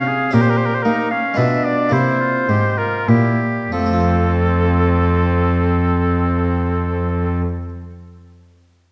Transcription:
0.00 0.30 C3 soft
0.00 0.30 C3 medium
0.00 0.29 C#4 soft
0.00 0.29 F4 soft
0.00 0.35 F5 medium
0.08 0.33 G#4 medium
0.31 0.81 A#2 soft
0.31 0.82 A#2 medium
0.31 1.33 C#4 soft
0.31 1.34 G4 soft
0.31 0.84 G4 medium
0.31 0.43 A#4 medium
0.42 0.52 C5 medium
0.50 0.59 A#4 medium
0.58 0.68 C5 medium
0.66 0.77 A#4 medium
0.75 0.84 C5 medium
0.83 1.34 A#3 soft
0.83 1.35 A#3 medium
0.83 1.13 D#4 medium
0.83 1.10 A#4 medium
1.11 1.39 C#4 medium
1.11 1.39 F5 medium
1.34 1.88 B2 medium
1.34 1.89 G#3 soft
1.34 1.89 B3 soft
1.34 1.94 D4 medium
1.34 1.90 F4 soft
1.34 1.66 E5 medium
1.38 1.88 B2 soft
1.65 1.94 D5 medium
1.89 2.45 C3 medium
1.89 2.45 C3 soft
1.89 3.67 A#3 soft
1.89 3.68 E4 soft
1.89 2.22 E4 medium
1.89 2.80 C5 medium
2.21 2.48 F4 medium
2.48 3.04 G#2 medium
2.48 3.04 G#2 soft
2.48 2.79 G4 medium
2.78 3.10 F4 medium
2.78 3.10 A#4 medium
3.08 3.68 A#2 medium
3.08 3.69 A#2 soft
3.08 3.40 E4 soft
3.08 3.72 G4 medium
3.72 7.41 F2 medium
3.72 7.41 F3 soft
3.72 7.42 C4 medium
3.72 7.42 A4 medium
3.79 7.48 A3 soft
3.86 7.55 C4 soft
3.93 7.62 F4 soft
4.00 7.69 C5 soft

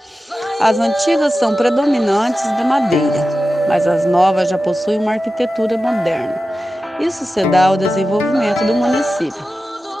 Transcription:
0.34 0.93 A#4 medium
0.93 2.16 D5 medium
2.22 2.98 E5 medium
2.92 6.30 D3 soft
2.97 4.89 D5 medium
4.88 5.07 D#5 medium
5.07 7.14 E5 medium
7.37 7.51 E5 soft
7.44 9.21 D3 soft
7.50 9.21 D5 medium
7.85 9.21 A3 soft
8.20 9.21 D4 soft
8.56 9.21 E4 soft
8.93 9.21 A4 soft

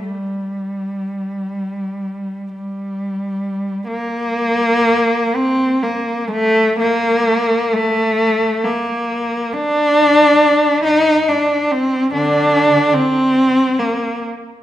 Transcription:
0.02 2.51 G3 medium
2.55 3.82 G3 medium
3.88 5.34 A#3 loud
5.35 5.82 C4 medium
5.83 6.30 A#3 medium
6.31 6.77 A3 loud
6.79 7.70 A#3 medium
7.73 8.65 A3 medium
8.65 9.53 A#3 medium
9.53 10.85 D4 loud
10.84 11.26 D#4 medium
11.29 11.70 D4 medium
11.72 12.12 C4 medium
12.13 12.91 D3 medium
12.13 12.94 D4 medium
12.94 13.80 C4 loud
13.79 14.23 A#3 medium

